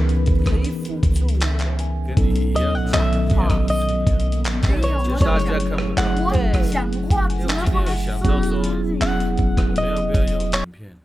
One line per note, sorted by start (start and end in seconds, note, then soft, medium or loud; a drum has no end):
0.00 0.26 C#2 loud
0.00 2.18 E3 medium
0.00 2.17 B3 medium
0.00 2.18 C#4 medium
0.00 2.18 D#4 medium
0.00 2.19 G#4 medium
0.00 2.19 A#4 medium
0.00 1.00 B4 medium
0.00 1.75 B4 medium
0.09 closed hi-hat soft
0.26 0.64 C#2 loud
0.26 kick loud
0.26 closed hi-hat soft
0.46 kick medium
0.46 cross-stick medium
0.46 closed hi-hat medium
0.64 closed hi-hat medium
0.85 closed hi-hat soft
1.03 2.13 C#2 loud
1.03 kick loud
1.03 closed hi-hat medium
1.16 closed hi-hat medium
1.28 closed hi-hat medium
1.41 1.77 E5 medium
1.41 clap loud
1.41 closed hi-hat medium
1.59 clap medium
1.59 closed hi-hat medium
1.79 2.15 G#5 medium
1.79 closed hi-hat medium
2.16 2.57 B1 loud
2.16 2.70 F#3 medium
2.16 2.70 B3 medium
2.16 2.71 C#4 medium
2.16 2.71 D#4 medium
2.16 2.71 A4 loud
2.16 kick loud
2.16 closed hi-hat medium
2.36 closed hi-hat medium
2.56 2.76 D#2 loud
2.56 2.75 D#5 medium
2.56 closed hi-hat medium
2.75 2.92 B1 loud
2.75 2.93 F#5 loud
2.93 3.30 B1 loud
2.93 4.00 D#3 medium
2.93 4.00 F#3 medium
2.93 4.00 B3 medium
2.93 4.00 C#4 medium
2.93 4.01 A4 medium
2.93 3.48 E5 loud
2.93 clap loud
2.93 closed hi-hat medium
3.13 closed hi-hat medium
3.30 4.04 B1 loud
3.30 kick loud
3.30 closed hi-hat soft
3.48 3.70 D#5 loud
3.48 kick medium
3.48 cross-stick medium
3.48 closed hi-hat medium
3.68 4.42 D#5 medium
3.68 closed hi-hat medium
3.89 closed hi-hat medium
4.07 4.47 B1 loud
4.07 kick loud
4.07 closed hi-hat medium
4.20 closed hi-hat medium
4.32 closed hi-hat medium
4.44 4.63 A1 loud
4.44 clap loud
4.44 closed hi-hat medium
4.63 5.18 B1 loud
4.63 kick medium
4.63 clap medium
4.63 closed hi-hat medium
4.83 5.19 C#5 medium
4.83 closed hi-hat medium
5.20 5.94 F#1 loud
5.20 5.74 F#3 medium
5.20 5.74 A3 medium
5.20 5.74 C#4 medium
5.20 5.75 E4 medium
5.20 5.75 G#4 medium
5.20 5.98 C#5 loud
5.20 kick loud
5.20 closed hi-hat medium
5.39 closed hi-hat medium
5.60 closed hi-hat medium
5.78 cross-stick medium
5.96 6.33 F#1 loud
5.96 7.03 F#3 medium
5.96 7.04 A3 medium
5.96 7.04 C#4 medium
5.96 7.04 E4 medium
5.96 7.04 G#4 medium
5.96 7.45 F#5 loud
5.96 clap loud
5.96 closed hi-hat medium
6.17 closed hi-hat soft
6.34 7.08 F#1 loud
6.34 kick medium
6.34 closed hi-hat soft
6.53 kick medium
6.53 cross-stick medium
6.53 closed hi-hat medium
6.72 closed hi-hat medium
6.93 closed hi-hat medium
7.10 7.65 F#1 loud
7.10 7.29 F#5 medium
7.10 kick loud
7.10 closed hi-hat medium
7.30 7.48 G#5 medium
7.30 closed hi-hat medium
7.48 7.84 E5 medium
7.48 clap loud
7.48 closed hi-hat medium
7.66 8.22 F#1 loud
7.66 kick loud
7.66 closed hi-hat medium
7.86 8.22 F#5 medium
7.86 open hi-hat medium
8.24 8.98 E1 loud
8.24 8.78 F#3 medium
8.24 8.78 B3 medium
8.24 8.78 C#4 medium
8.24 8.79 E4 medium
8.24 8.79 G#4 loud
8.24 kick loud
8.24 closed hi-hat medium
8.43 closed hi-hat medium
8.64 closed hi-hat medium
9.00 9.37 E1 loud
9.00 10.07 F#3 medium
9.00 10.07 B3 medium
9.00 10.08 C#4 medium
9.00 10.08 E4 medium
9.00 10.08 G#4 medium
9.00 9.73 F#5 loud
9.00 clap loud
9.00 closed hi-hat medium
9.20 closed hi-hat soft
9.38 10.12 E1 loud
9.38 kick loud
9.38 closed hi-hat soft
9.57 kick medium
9.57 cross-stick medium
9.57 closed hi-hat medium
9.76 10.53 D#5 loud
9.76 closed hi-hat medium
9.97 closed hi-hat soft
10.14 10.64 E1 loud
10.14 kick loud
10.14 closed hi-hat medium
10.28 closed hi-hat medium
10.40 closed hi-hat medium
10.52 10.64 C#5 loud
10.52 clap loud
10.52 closed hi-hat medium